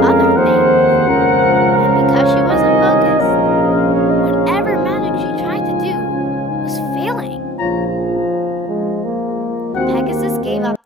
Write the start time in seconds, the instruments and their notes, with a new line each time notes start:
Already playing: bass trombone F2, trombone G#3, french horn C#4, trumpet F5
0.00 flugelhorn A#4
0.36 bass trombone D#2, trombone D#3, french horn C4, flugelhorn C5, trumpet F#5
1.07 bass trombone C#2, trombone F3, french horn C#4, flugelhorn A#4
1.76 trumpet F5
2.14 flugelhorn C#5
2.49 bass trombone C2, trombone D#3, french horn D#4, flugelhorn D#5, trumpet G#5
3.20 bass trombone A#1, trombone F3, french horn C#4, flugelhorn A#4, trumpet F5
3.73 flugelhorn C5
3.92 flugelhorn C#5
4.10 flugelhorn D#5
4.28 flugelhorn C#5
4.65 bass trombone G#1, trombone F#3, french horn D#4, flugelhorn C5, trumpet G#5
5.00 flugelhorn G#4
5.39 bass trombone C#2, trombone F3, flugelhorn F4
6.12 french horn C#4
6.49 french horn D#4
6.87 french horn C#4
7.23 french horn C4
7.58 bass trombone A#1, trombone F3, french horn F4, flugelhorn C#5, trumpet A#5
8.68 trombone G#3
9.04 trombone A#3
9.74 bass trombone D#2, trombone C4, french horn F#4, flugelhorn C5, trumpet F#5
10.09 trombone A#3
10.45 trombone G#3